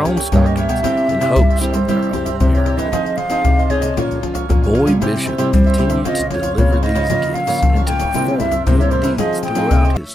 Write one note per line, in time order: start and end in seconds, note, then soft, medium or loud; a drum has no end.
0.00 0.29 G3 medium
0.00 0.17 G4 soft
0.05 0.21 A#3 medium
0.05 0.21 C#4 medium
0.05 0.21 G4 medium
0.05 0.17 A#4 soft
0.05 0.16 C#5 soft
0.05 0.15 G5 medium
0.05 pandeiro medium
0.05 shaker medium
0.05 surdo soft
0.16 0.44 A#4 soft
0.16 0.43 C#5 soft
0.16 0.43 G5 soft
0.16 pandeiro medium
0.16 shaker medium
0.16 surdo soft
0.32 0.65 G2 medium
0.32 0.82 G3 medium
0.32 0.66 A#3 medium
0.32 0.66 C#4 soft
0.32 0.66 G4 medium
0.32 0.48 C#5 medium
0.32 pandeiro medium
0.32 shaker medium
0.32 surdo medium
0.44 0.56 A#4 soft
0.44 0.57 C#5 soft
0.44 0.58 D#5 medium
0.44 0.57 G5 soft
0.44 pandeiro soft
0.44 shaker soft
0.44 surdo soft
0.56 0.67 G4 medium
0.56 0.68 A#4 medium
0.56 0.68 C#5 medium
0.56 1.58 E5 medium
0.56 0.69 G5 medium
0.56 pandeiro medium
0.56 shaker medium
0.68 0.81 B2 medium
0.68 0.79 G4 medium
0.68 0.79 A#4 medium
0.68 0.79 C#5 medium
0.68 0.80 G5 medium
0.68 pandeiro medium
0.68 shaker medium
0.68 surdo soft
0.82 1.34 C3 medium
0.82 1.06 C3 medium
0.82 1.19 C4 medium
0.82 1.07 E4 medium
0.82 1.19 E4 medium
0.82 1.08 G4 medium
0.82 1.20 G4 medium
0.82 1.09 C5 medium
0.82 1.09 E5 medium
0.82 pandeiro medium
0.82 shaker medium
0.82 surdo medium
0.97 pandeiro soft
0.97 shaker soft
1.08 1.19 E4 soft
1.08 1.19 G4 soft
1.08 1.20 C5 soft
1.08 1.20 E5 soft
1.08 pandeiro soft
1.20 1.33 C3 medium
1.20 1.57 C4 soft
1.20 1.31 E4 medium
1.20 1.58 E4 medium
1.20 1.31 G4 medium
1.20 1.58 G4 medium
1.20 1.31 C5 medium
1.20 1.31 E5 medium
1.20 pandeiro medium
1.20 shaker medium
1.36 1.86 G2 medium
1.36 1.69 G3 medium
1.36 pandeiro medium
1.36 shaker medium
1.36 surdo loud
1.49 1.60 G4 soft
1.49 1.61 C5 soft
1.49 1.61 E5 medium
1.49 pandeiro soft
1.49 shaker soft
1.60 1.77 C4 soft
1.60 1.73 E4 medium
1.60 1.78 E4 soft
1.60 1.74 G4 medium
1.60 1.78 G4 medium
1.60 2.36 C5 medium
1.60 1.73 C5 medium
1.60 1.72 E5 medium
1.60 pandeiro medium
1.60 shaker medium
1.73 1.85 G3 medium
1.73 1.87 G4 soft
1.73 1.87 C5 soft
1.73 1.86 E5 soft
1.73 pandeiro medium
1.73 shaker medium
1.88 2.38 C3 medium
1.88 2.10 G3 medium
1.88 2.11 C4 soft
1.88 2.11 E4 medium
1.88 2.12 G4 medium
1.88 2.11 G4 medium
1.88 2.13 C5 medium
1.88 2.13 E5 medium
1.88 pandeiro medium
1.88 shaker medium
1.88 surdo medium
2.02 pandeiro soft
2.02 shaker soft
2.12 2.30 C4 medium
2.12 2.25 E4 soft
2.12 2.30 E4 soft
2.12 2.26 G4 soft
2.12 2.30 G4 medium
2.12 2.25 C5 medium
2.12 2.24 E5 medium
2.12 pandeiro medium
2.12 shaker medium
2.12 surdo soft
2.25 2.53 G4 soft
2.25 2.52 C5 soft
2.25 2.51 E5 soft
2.25 pandeiro medium
2.25 shaker medium
2.25 surdo soft
2.40 2.90 G2 soft
2.40 2.74 C3 medium
2.40 2.89 C4 soft
2.40 2.89 E4 soft
2.40 2.89 G4 soft
2.40 2.47 C5 medium
2.40 pandeiro medium
2.40 shaker medium
2.40 surdo medium
2.54 2.65 G4 soft
2.54 2.66 C5 soft
2.54 2.79 C#5 medium
2.54 2.66 E5 soft
2.54 pandeiro soft
2.54 shaker soft
2.54 surdo soft
2.65 2.76 E4 medium
2.65 2.77 G4 medium
2.65 2.77 C5 medium
2.65 2.78 E5 medium
2.65 pandeiro medium
2.77 2.89 E3 medium
2.77 2.87 E4 medium
2.77 2.88 G4 medium
2.77 2.88 C5 medium
2.77 3.18 D#5 medium
2.77 2.88 E5 medium
2.77 pandeiro medium
2.77 shaker medium
2.77 surdo soft
2.92 3.15 F3 medium
2.92 3.43 F3 medium
2.92 3.17 C4 medium
2.92 3.18 D#4 medium
2.92 3.16 F4 medium
2.92 3.17 G#4 medium
2.92 3.18 G#4 medium
2.92 3.17 C5 medium
2.92 3.18 D#5 medium
2.92 pandeiro medium
2.92 shaker medium
2.92 surdo medium
3.06 pandeiro soft
3.06 shaker soft
3.17 3.29 F4 soft
3.17 3.29 G#4 soft
3.17 3.30 C5 soft
3.17 3.30 D#5 soft
3.17 3.72 F5 loud
3.17 pandeiro medium
3.30 3.42 F3 medium
3.30 3.66 C4 medium
3.30 3.66 D#4 medium
3.30 3.40 F4 medium
3.30 3.40 G#4 medium
3.30 3.66 G#4 medium
3.30 3.41 C5 medium
3.30 3.41 D#5 medium
3.30 pandeiro medium
3.30 shaker medium
3.44 3.78 C3 medium
3.44 3.95 C3 medium
3.44 pandeiro medium
3.44 shaker medium
3.44 surdo loud
3.58 3.70 G#4 soft
3.58 3.70 C5 soft
3.58 3.70 D#5 soft
3.58 pandeiro soft
3.58 shaker soft
3.70 3.87 C4 medium
3.70 3.88 D#4 soft
3.70 3.83 F4 medium
3.70 3.83 G#4 medium
3.70 3.88 G#4 medium
3.70 3.81 C5 medium
3.70 4.23 C#5 medium
3.70 3.80 D#5 medium
3.70 pandeiro medium
3.81 3.94 C3 medium
3.81 3.96 G#4 soft
3.81 3.95 C5 soft
3.81 3.95 D#5 soft
3.81 pandeiro medium
3.81 shaker medium
3.96 4.47 A#2 soft
3.96 4.19 A#2 medium
3.96 4.19 F3 medium
3.96 4.19 C#4 medium
3.96 4.20 F4 medium
3.96 4.19 F4 medium
3.96 4.21 A#4 medium
3.96 4.22 C#5 medium
3.96 4.23 F5 medium
3.96 pandeiro medium
3.96 shaker medium
3.96 surdo medium
4.11 pandeiro soft
4.11 shaker soft
4.11 surdo soft
4.21 4.45 F3 soft
4.21 4.45 C#4 medium
4.21 4.34 F4 soft
4.21 4.45 F4 medium
4.21 4.35 A#4 soft
4.21 4.34 C#5 soft
4.21 4.33 F5 soft
4.21 pandeiro medium
4.21 surdo soft
4.34 4.61 A#4 soft
4.34 4.61 C#5 soft
4.34 4.60 F5 soft
4.34 pandeiro medium
4.34 shaker medium
4.34 surdo soft
4.49 4.83 A#2 medium
4.49 4.99 F3 medium
4.49 4.98 C#4 soft
4.49 4.98 F4 medium
4.49 pandeiro medium
4.49 shaker medium
4.49 surdo medium
4.62 4.73 A#4 soft
4.62 4.74 C#5 soft
4.62 4.74 F5 soft
4.62 pandeiro soft
4.62 shaker soft
4.62 surdo soft
4.73 4.84 F4 medium
4.73 4.85 A#4 medium
4.73 4.85 C#5 medium
4.73 4.85 F5 medium
4.73 pandeiro medium
4.85 4.98 G3 medium
4.85 4.96 F4 medium
4.85 4.96 A#4 medium
4.85 4.96 C#5 medium
4.85 4.97 F5 medium
4.85 pandeiro medium
4.85 shaker medium
4.85 surdo soft
5.00 5.24 C3 medium
5.00 5.51 C3 medium
5.00 5.36 G3 medium
5.00 5.37 C4 soft
5.00 5.24 E4 medium
5.00 5.37 E4 medium
5.00 5.25 G4 medium
5.00 5.26 C5 medium
5.00 5.27 E5 medium
5.00 pandeiro medium
5.00 shaker medium
5.00 surdo medium
5.16 pandeiro soft
5.16 shaker soft
5.26 5.37 E4 soft
5.26 5.37 G4 soft
5.26 6.02 C5 medium
5.26 5.38 C5 soft
5.26 5.38 E5 medium
5.26 pandeiro medium
5.38 5.50 C3 medium
5.38 5.75 G3 medium
5.38 5.75 C4 medium
5.38 5.48 E4 medium
5.38 5.75 E4 medium
5.38 5.49 G4 medium
5.38 5.49 C5 medium
5.38 5.49 E5 medium
5.38 pandeiro medium
5.38 shaker medium
5.53 6.03 G2 medium
5.53 5.87 G3 medium
5.53 pandeiro medium
5.53 shaker medium
5.53 surdo loud
5.66 5.77 G4 soft
5.66 5.78 C5 soft
5.66 5.78 E5 soft
5.66 pandeiro soft
5.66 shaker soft
5.77 5.96 G3 medium
5.77 5.96 C4 soft
5.77 5.90 E4 medium
5.77 5.96 E4 medium
5.77 5.91 G4 medium
5.77 5.90 C5 medium
5.77 5.89 E5 medium
5.77 pandeiro soft
5.90 6.03 C3 medium
5.90 6.05 G4 soft
5.90 6.04 C5 soft
5.90 6.03 E5 soft
5.90 pandeiro medium
5.90 shaker medium
6.04 6.28 C#3 medium
6.04 6.55 C#3 medium
6.04 6.21 G#3 medium
6.04 6.22 C4 medium
6.04 6.29 F4 medium
6.04 6.22 F4 medium
6.04 6.30 C5 medium
6.04 6.30 C#5 medium
6.04 6.30 D#5 medium
6.04 6.31 F5 medium
6.04 pandeiro medium
6.04 shaker medium
6.04 surdo medium
6.19 pandeiro soft
6.19 shaker soft
6.19 surdo soft
6.30 6.47 G#3 medium
6.30 6.47 C4 medium
6.30 6.43 F4 soft
6.30 6.47 F4 medium
6.30 6.43 C5 soft
6.30 6.56 C#5 medium
6.30 6.42 C#5 medium
6.30 6.41 F5 medium
6.30 pandeiro medium
6.30 surdo soft
6.42 6.70 C5 soft
6.42 6.69 C#5 soft
6.42 6.68 F5 soft
6.42 pandeiro medium
6.42 shaker medium
6.42 surdo soft
6.57 7.07 G#2 medium
6.57 6.91 C#3 medium
6.57 6.92 G#3 soft
6.57 6.92 C4 medium
6.57 6.92 F4 medium
6.57 6.81 C#5 medium
6.57 pandeiro medium
6.57 shaker medium
6.57 surdo medium
6.71 6.82 C5 soft
6.71 6.82 C#5 soft
6.71 6.83 F5 soft
6.71 pandeiro soft
6.71 shaker soft
6.71 surdo soft
6.82 6.93 F4 medium
6.82 6.94 C5 medium
6.82 6.94 C#5 medium
6.82 7.35 D#5 medium
6.82 6.95 F5 medium
6.82 pandeiro medium
6.94 7.07 C#3 medium
6.94 7.05 F4 medium
6.94 7.05 C5 medium
6.94 7.05 C#5 medium
6.94 7.06 F5 medium
6.94 pandeiro medium
6.94 shaker medium
6.94 surdo soft
7.09 7.59 C#3 medium
7.09 7.33 C#3 medium
7.09 7.45 F3 medium
7.09 7.45 A#3 soft
7.09 7.33 F4 medium
7.09 7.45 F4 medium
7.09 7.34 A#4 medium
7.09 7.35 C#5 medium
7.09 7.35 F5 medium
7.09 pandeiro medium
7.09 shaker medium
7.09 surdo medium
7.24 pandeiro soft
7.24 shaker soft
7.34 7.46 F4 soft
7.34 7.47 A#4 soft
7.34 7.47 C#5 medium
7.34 7.85 F5 loud
7.34 7.47 F5 soft
7.34 pandeiro medium
7.47 7.60 C#3 medium
7.47 7.83 F3 medium
7.47 7.83 A#3 medium
7.47 7.57 F4 medium
7.47 7.84 F4 medium
7.47 7.57 A#4 medium
7.47 7.58 C#5 medium
7.47 7.58 F5 medium
7.47 pandeiro medium
7.47 shaker medium
7.62 8.12 C#3 medium
7.62 7.96 F3 medium
7.62 pandeiro medium
7.62 shaker medium
7.62 surdo medium
7.76 7.87 A#4 soft
7.76 7.87 C#5 soft
7.76 7.87 F5 medium
7.76 pandeiro soft
7.76 shaker soft
7.85 8.04 F3 medium
7.85 8.04 A#3 soft
7.85 8.00 F4 medium
7.85 8.05 F4 medium
7.85 8.00 A#4 medium
7.85 7.99 C#5 medium
7.85 7.98 F5 medium
7.85 8.35 G5 loud
7.85 pandeiro soft
7.99 8.12 C#3 medium
7.99 8.13 A#4 soft
7.99 8.13 C#5 soft
7.99 8.12 F5 medium
7.99 pandeiro medium
7.99 shaker medium
8.14 8.64 C3 medium
8.14 8.37 C3 medium
8.14 8.36 G3 medium
8.14 8.36 A#3 medium
8.14 8.36 E4 medium
8.14 8.38 E4 medium
8.14 8.39 A#4 medium
8.14 8.40 C5 medium
8.14 8.41 E5 medium
8.14 pandeiro medium
8.14 shaker medium
8.14 surdo medium
8.28 pandeiro soft
8.28 shaker soft
8.38 8.55 G3 medium
8.38 8.55 A#3 medium
8.38 8.52 E4 soft
8.38 8.55 E4 medium
8.38 8.52 A#4 soft
8.38 8.52 C5 medium
8.38 8.63 E5 medium
8.38 8.51 E5 medium
8.38 pandeiro medium
8.38 shaker medium
8.38 surdo soft
8.52 8.79 A#4 soft
8.52 8.78 C5 soft
8.52 8.78 E5 soft
8.52 pandeiro medium
8.52 shaker medium
8.52 surdo soft
8.66 9.16 G2 medium
8.66 9.00 C3 medium
8.66 9.14 G3 soft
8.66 9.14 A#3 medium
8.66 9.15 E4 medium
8.66 8.78 C5 medium
8.66 pandeiro medium
8.66 shaker medium
8.66 surdo loud
8.79 8.90 A#4 soft
8.79 8.91 C5 soft
8.79 8.92 C#5 medium
8.79 8.92 E5 soft
8.79 pandeiro soft
8.79 shaker soft
8.79 surdo soft
8.91 9.02 E4 medium
8.91 9.02 A#4 medium
8.91 9.17 C5 medium
8.91 9.03 C5 medium
8.91 9.04 E5 medium
8.91 pandeiro medium
8.91 shaker medium
9.03 9.16 E3 medium
9.03 9.13 E4 medium
9.03 9.14 A#4 medium
9.03 9.14 C5 medium
9.03 9.14 E5 medium
9.03 pandeiro medium
9.03 shaker medium
9.03 surdo soft
9.17 9.68 F3 medium
9.17 9.41 F3 medium
9.17 9.54 C4 soft
9.17 9.54 D#4 soft
9.17 9.42 F4 medium
9.17 9.43 G#4 medium
9.17 9.54 G#4 medium
9.17 9.44 C5 medium
9.17 9.42 D#5 medium
9.17 9.45 D#5 medium
9.17 pandeiro medium
9.17 shaker medium
9.17 surdo medium
9.33 pandeiro soft
9.33 shaker soft
9.43 9.55 F4 soft
9.43 9.55 G#4 soft
9.43 9.55 C5 soft
9.43 9.56 D#5 medium
9.43 9.96 G5 loud
9.43 pandeiro medium
9.43 shaker medium
9.55 9.68 F3 medium
9.55 9.92 C4 medium
9.55 9.92 D#4 medium
9.55 9.66 F4 medium
9.55 9.66 G#4 medium
9.55 9.92 G#4 medium
9.55 9.66 C5 medium
9.55 9.66 D#5 medium
9.55 pandeiro medium
9.55 shaker medium
9.71 9.97 C3 medium
9.71 pandeiro medium
9.71 shaker medium
9.71 surdo loud
9.84 9.96 G#4 soft
9.84 9.96 C5 soft
9.84 9.96 D#5 soft
9.84 pandeiro soft
9.84 shaker soft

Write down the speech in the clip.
own stockings in hopes of their own miracle. The boy bishop continued to deliver these gifts and to perform good deeds throughout his